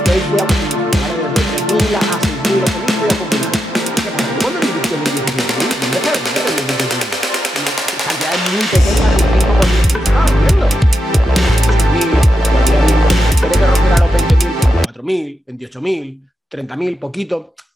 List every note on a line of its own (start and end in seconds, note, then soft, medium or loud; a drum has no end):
0.00 1.76 D3 medium
0.00 3.50 A3 medium
0.00 1.76 F4 medium
0.00 1.80 F4 medium
0.00 1.76 A4 medium
0.00 2.49 D5 medium
0.00 3.54 A5 medium
0.00 riser medium
0.06 kick loud
0.06 snare medium
0.06 closed hi-hat medium
0.39 closed hi-hat medium
0.49 kick medium
0.49 snare medium
0.49 closed hi-hat medium
0.71 closed hi-hat soft
0.93 kick medium
0.93 snare medium
0.93 closed hi-hat medium
1.36 kick medium
1.36 snare medium
1.36 closed hi-hat medium
1.58 closed hi-hat medium
1.69 closed hi-hat soft
1.80 3.52 C3 medium
1.80 4.23 E4 medium
1.80 3.52 E4 medium
1.80 3.52 A4 medium
1.80 kick loud
1.80 snare medium
1.80 closed hi-hat medium
1.93 4.21 C5 medium
2.01 snare medium
2.12 closed hi-hat soft
2.23 kick medium
2.23 snare medium
2.23 closed hi-hat medium
2.45 snare medium
2.45 closed hi-hat medium
2.67 kick medium
2.67 snare medium
2.67 closed hi-hat medium
2.88 snare medium
3.10 kick medium
3.10 snare medium
3.10 closed hi-hat medium
3.32 snare medium
3.32 closed hi-hat medium
3.43 closed hi-hat soft
3.54 8.28 D3 medium
3.54 5.26 A#3 medium
3.54 5.97 G4 medium
3.54 5.26 G4 medium
3.54 5.26 A#4 medium
3.54 kick loud
3.54 snare medium
3.54 closed hi-hat medium
3.75 5.27 A#5 medium
3.75 snare medium
3.86 closed hi-hat soft
3.97 kick loud
3.97 snare medium
3.97 closed hi-hat medium
4.02 7.71 D5 medium
4.19 snare medium
4.19 closed hi-hat medium
4.41 kick loud
4.41 snare medium
4.41 closed hi-hat medium
4.62 snare medium
4.84 kick medium
4.84 snare medium
4.84 closed hi-hat medium
5.06 snare medium
5.06 closed hi-hat medium
5.17 closed hi-hat soft
5.27 7.00 A3 medium
5.27 7.71 F4 medium
5.27 7.00 F4 medium
5.27 7.00 A4 medium
5.27 kick loud
5.27 snare medium
5.27 closed hi-hat medium
5.39 snare medium
5.49 snare medium
5.60 snare medium
5.60 closed hi-hat soft
5.71 7.01 A5 medium
5.71 kick medium
5.71 snare medium
5.71 closed hi-hat medium
5.82 snare medium
5.93 snare loud
5.93 closed hi-hat medium
6.04 snare medium
6.14 kick loud
6.14 snare medium
6.14 closed hi-hat medium
6.26 snare medium
6.36 snare loud
6.47 snare medium
6.58 kick medium
6.58 snare loud
6.58 closed hi-hat medium
6.69 snare medium
6.80 snare loud
6.80 closed hi-hat medium
6.91 snare medium
6.91 closed hi-hat soft
7.01 8.30 C4 medium
7.01 8.32 D4 medium
7.01 8.31 F4 medium
7.01 8.30 A#4 medium
7.01 kick loud
7.01 snare loud
7.01 closed hi-hat medium
7.12 snare medium
7.23 snare loud
7.34 snare medium
7.34 closed hi-hat medium
7.45 kick medium
7.45 snare loud
7.45 closed hi-hat medium
7.56 snare medium
7.67 snare loud
7.67 closed hi-hat medium
7.78 snare medium
7.88 kick loud
7.88 snare loud
7.88 closed hi-hat medium
7.88 swell medium
7.99 snare medium
8.10 snare loud
8.21 snare loud
8.32 snare medium
8.46 snare medium
8.61 snare loud
8.75 9.17 A1 medium
8.75 14.86 E3 medium
8.75 14.86 C4 medium
8.75 14.86 G4 medium
8.75 14.86 A4 medium
8.75 kick loud
8.75 closed hi-hat medium
8.75 crash loud
8.75 impact medium
8.97 closed hi-hat medium
9.19 9.61 A1 medium
9.19 closed hi-hat medium
9.27 14.86 A5 medium
9.41 closed hi-hat medium
9.62 9.82 A1 loud
9.62 snare loud
9.62 closed hi-hat medium
9.84 kick medium
9.84 closed hi-hat medium
9.90 closed hi-hat medium
9.95 cross-stick medium
10.06 10.69 G1 loud
10.06 closed hi-hat medium
10.27 closed hi-hat medium
10.49 kick loud
10.49 closed hi-hat medium
10.71 closed hi-hat medium
10.82 kick loud
10.93 closed hi-hat medium
11.14 11.24 A1 medium
11.14 kick medium
11.14 closed hi-hat medium
11.26 11.46 C2 loud
11.36 snare loud
11.36 closed hi-hat medium
11.47 11.89 A1 medium
11.47 cross-stick medium
11.58 closed hi-hat soft
11.63 closed hi-hat medium
11.69 cross-stick medium
11.80 closed hi-hat medium
12.01 closed hi-hat medium
12.12 12.21 C2 loud
12.23 12.65 A1 medium
12.23 kick loud
12.23 closed hi-hat medium
12.45 closed hi-hat medium
12.67 13.08 A1 loud
12.67 closed hi-hat medium
12.88 closed hi-hat medium
13.10 13.30 A1 loud
13.10 snare loud
13.10 closed hi-hat medium
13.32 kick medium
13.32 closed hi-hat medium
13.37 closed hi-hat medium
13.43 cross-stick medium
13.54 14.17 G1 loud
13.54 closed hi-hat medium
13.75 closed hi-hat medium
13.97 kick loud
13.97 closed hi-hat medium
14.19 closed hi-hat medium
14.30 kick loud
14.41 closed hi-hat medium
14.62 14.72 A1 medium
14.62 kick medium
14.62 closed hi-hat medium
14.73 14.86 E2 loud